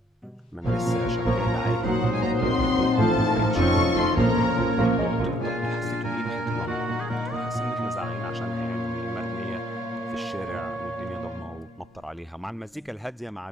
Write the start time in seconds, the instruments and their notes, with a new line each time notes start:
0.65 double bass section A#1, cello section A#2, harp A#2, french horn section F3, viola section F3 A#3, bassoon F3, clarinet F4, violin section A#4 C#5 F5, oboe A#4, flute section C#6
0.85 double bass section A#1, cello section A#2, viola section F3 C#4, harp C#4
1.05 double bass section A#1, cello section A#2, viola section F3 F4, harp C#5
1.25 double bass section A#1, cello section A#2, viola section F3 A#3, french horn section A#3, harp F4, violin section A#5
1.45 double bass section A#1, cello section A#2, viola section F3 C#4, harp F5
1.64 double bass section A#1, cello section A#2, viola section F3 F4, harp C#5
1.83 double bass section A#1, cello section A#2, harp A#2, french horn section F#3, bassoon F#3, viola section F#3 A#3, clarinet D#4, violin section F#4 C5 F#5, oboe C5, flute section D#6
2.03 double bass section A#1, cello section A#2, viola section F#3 C4, harp D#4
2.12 french horn section G#3, violin section G#5
2.21 double bass section A#1, cello section A#2, viola section F#3 D#4, french horn section A#3, harp C5, violin section A#5
2.40 double bass section A#1, cello section A#2, viola section F#3 A#3, french horn section C4, harp D#5, violin section C6
2.59 double bass section A#1, cello section A#2, viola section F#3 C4, harp F#5
2.77 double bass section A#1, cello section A#2, viola section F#3 D#4, harp D#5
2.97 double bass section A1, cello section A2, harp A2, bassoon F3, viola section F3 A3, french horn section A3, clarinet D#4, violin section A4 A5, oboe C5, flute section F6
3.17 double bass section A1, cello section A2, viola section F3 C4, harp D#4
3.27 oboe A#4
3.36 double bass section A1, cello section A2, viola section F3 D#4, harp F4 C5
3.56 double bass section F1, cello section F2, harp F2, bassoon F3, viola section F3 C4, french horn section C#4, clarinet D#4, oboe A4, violin section D#5 C#6, flute section F6
3.76 double bass section F1, cello section F2, viola section F3 D#4, harp D#4
3.96 double bass section F1, cello section F2, viola section F3 F4, french horn section C4, harp F4 A4, violin section C6
4.16 double bass section A#1, timpani A#2, cello section A#2, harp A#2, bassoon F3, viola section F3 A#3, french horn section A#3, clarinet C#4, violin section A#4 C#5 A#5, oboe A#4, flute section F6
4.37 double bass section A#1, cello section A#2, viola section F3 C#4, harp C#4
4.58 double bass section A#1, cello section A#2, viola section F3 F4, harp A#4
4.78 double bass section A#1, cello section A#2, viola section F3 A#3, bassoon A#3, harp C#5
4.99 double bass section A#1, cello section A#2, viola section F3 C#4, bassoon G#3, harp F5
5.19 double bass section A#1, cello section A#2, harp A#2 C#5, viola section F3 F4, bassoon A#3
5.27 harp D4
5.32 harp G#4
5.37 cello section A#2, oboe F4, harp A#4
5.41 viola section A#3, violin section D4 G#5
5.62 cello section A#2, viola section A#3, violin section D4 G#5
5.83 cello section A#2, viola section A#3, violin section D4 G#5
6.04 cello section A#2, viola section A#3, violin section D4 G#5, oboe A#4
6.26 cello section A#2, viola section A#3, violin section D4 G#5
6.46 cello section A#2, harp A#2, viola section A#3, violin section D4 G#5
6.54 harp D#4
6.59 harp F#4
6.63 cello section A#2, harp A#4
6.67 viola section A#3, violin section D#4 F#5, oboe F#4
6.88 cello section A#2, viola section A#3, violin section D#4 F#5
7.00 oboe G#4
7.10 cello section A#2, viola section A#3, violin section D#4 F#5, oboe A#4
7.32 cello section A#2, viola section A#3, violin section D#4 F#5, oboe D#5
7.55 cello section A#2, viola section A#3, violin section D#4 F#5
7.79 cello section A#2, viola section A#3, violin section D#4 F#5
8.01 cello section A#2, harp A#2, viola section A#3, violin section F4 F5, oboe C#5
8.09 harp A#3
8.16 harp C#4
8.22 harp F4
8.30 harp A#4
8.36 harp F5